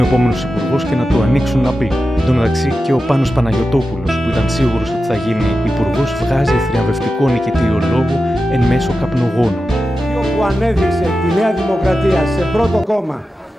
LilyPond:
<<
  \new Staff \with { instrumentName = "Alto saxophone" } { \time 4/4 \key e \phrygian \tempo 4 = 112 fis'8 e'4 d'8 des'8 des'4 dis'8 | e'8 g'8 f'8 e'4 r4 e'8~ | e'4 f'8 e'4 d'8 e'8 f'8 | a'8 g'4 f'8 e'8 e'8 f'8 g'8~ |
g'8 e'4 d'8 c'8 d'4 r8 | f'8 a'8 g'8 f'8 e'8 d'8 e'8 f'8 | }
  \new Staff \with { instrumentName = "Nylon-string guitar" } { \time 4/4 \key e \phrygian << { <e a c'>4 <e a c'>4 <g a dis'>4. <b d' g'>8~ | <b d' g'>4 <b d' g'>4 r8 <b d' g'>4. | <f a d'>2 <aes d' e'>4 <aes d' e'>4 | <c' g' b'>8 <c' g' b'>8 <c' g' b'>8 <c' g' b'>4 <c' g' b'>4. |
<f bes d'>2 <bes e' a'>8 r8 <bes e' a'>8 r8 | <a e' g'>8 <a e' g'>8 <a e' g'>8 <a e' g'>4 <a e' g'>4. | } \\ { fis,2 b,2 | e2 b,2 | b,2 bes,2 | a2 e2 |
g,2 c2 | f2 c2 | } >> }
  \new Staff \with { instrumentName = "Fingered electric bass" } { \clef bass \time 4/4 \key e \phrygian fis,,8 fis,,8 r4 b,,4. b,,8 | e,8 e,8 r4 b,,4. e,8 | b,,8 b,,8 r4 bes,,4. bes,,8 | a,,8 a,,8 r4 e,4. a,,8 |
g,,8 g,,8 r4 c,4. c,8 | f,8 f,8 r4 c,4. f,8 | }
  \new DrumStaff \with { instrumentName = "Drums" } \drummode { \time 4/4 <bd ss sn>8 sn8 sn8 <bd sn>8 <bd ss sn>8 sn8 <ss sn>8 <bd sn>8 | <bd sn>8 sn8 <ss sn>8 <bd sn>8 <bd sn>8 <ss sn>8 sn8 <bd sn>8 | <bd ss sn>8 sn8 sn8 <bd sn>8 <bd ss sn>8 sn8 <ss sn>8 <bd sn>8 | <bd sn>8 sn8 <ss sn>8 <bd sn>8 <bd sn>8 <ss sn>8 sn8 <bd sn>8 |
<bd ss sn>8 sn8 sn8 <bd sn>8 <bd ss sn>8 sn8 <ss sn>8 <bd sn>8 | <bd sn>8 sn8 <ss sn>8 <bd sn>8 <bd sn>8 <ss sn>8 sn8 <bd sn>8 | }
>>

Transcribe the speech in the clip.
ο επόμενος υπουργός και να του ανοίξουν να μπει. Εν τω μεταξύ και ο Πάνος Παναγιωτόπουλος που ήταν σίγουρος ότι θα γίνει υπουργός βγάζει θριαμβευτικό νικητήριο λόγο εν μέσω καπνογόνων. στοιχείο που ανέδειξε τη Νέα Δημοκρατία σε πρώτο κόμμα